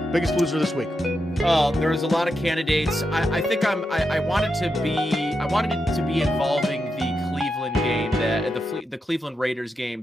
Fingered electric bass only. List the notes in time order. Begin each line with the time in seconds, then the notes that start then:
Already playing: D#2
0.45 muted fingered electric bass stroke
0.99 F2
1.37 C#2
1.74 D#2
2.12 muted fingered electric bass stroke
2.32 C#2
2.69 A1
2.87 G#1
3.45 muted fingered electric bass stroke
3.99 F#1
4.37 G#1
4.74 B1
5.32 C#2
5.49 E2
5.87 D#2
6.45 muted fingered electric bass stroke
7.01 F2
7.75 G#1
8.13 G#1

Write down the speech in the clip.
Biggest loser this week. Uh, there's a lot of candidates. I, I think I'm. I, I wanted to be. I wanted it to be involving the Cleveland game that the the Cleveland Raiders game